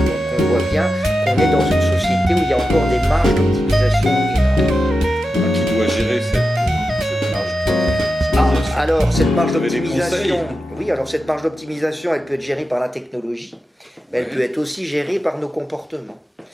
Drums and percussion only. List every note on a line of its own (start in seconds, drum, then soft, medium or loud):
0.06 ride medium
0.39 hi-hat pedal medium
0.39 ride medium
0.59 ride medium
1.04 hi-hat pedal medium
1.04 ride medium
1.26 ride soft
1.38 ride medium
1.59 snare medium
1.71 hi-hat pedal medium
1.71 ride medium
1.92 ride soft
2.04 ride medium
2.25 kick medium
2.37 hi-hat pedal soft
2.37 ride medium
2.58 snare soft
2.58 ride soft
2.70 ride medium
3.03 hi-hat pedal soft
3.03 ride medium
3.24 snare medium
3.24 ride medium
3.36 ride medium
3.69 hi-hat pedal medium
3.69 ride medium
3.91 ride soft
4.03 ride medium
4.35 hi-hat pedal soft
4.35 ride medium
4.57 ride soft
4.68 ride medium
5.01 hi-hat pedal medium
5.01 ride medium
5.22 ride soft
5.34 ride medium
5.56 ride soft
5.67 hi-hat pedal medium
5.67 ride medium
5.88 snare medium
6.00 ride medium
6.33 hi-hat pedal soft
6.33 ride medium
6.55 ride soft
6.67 ride medium
7.00 hi-hat pedal medium
7.00 ride medium
7.22 snare soft
7.22 ride soft
7.33 ride soft
7.67 hi-hat pedal medium
7.67 ride medium
7.88 kick medium
7.88 ride soft
7.99 snare soft
7.99 ride soft
8.21 kick medium
8.33 hi-hat pedal medium
8.33 ride medium
8.54 snare medium
8.54 ride soft
8.66 ride medium
8.88 ride soft
9.00 hi-hat pedal soft
9.00 ride medium
9.21 kick soft
9.21 crash medium